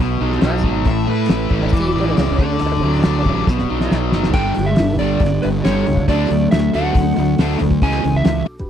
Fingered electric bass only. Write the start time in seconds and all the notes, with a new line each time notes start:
0.00 B1
0.21 B1
0.42 B1
0.63 G#1
0.86 A1
1.08 A2
1.30 A1
1.51 A1
1.73 E1
1.96 A1
2.18 C#2
2.38 D2
2.62 D2
2.83 D2
3.06 D2
3.26 A1
3.47 B1
3.71 B1
3.92 B1
4.13 F#1
4.34 G1
4.57 G1
4.79 G1
5.00 G1
5.21 G1
5.45 G1
5.66 G1
5.88 C#2
6.08 D2
6.31 D2
6.52 D2
6.75 D2
6.95 D2
7.17 D2
7.39 D2
7.61 D2
7.82 C#2
8.05 C#2
8.26 C#2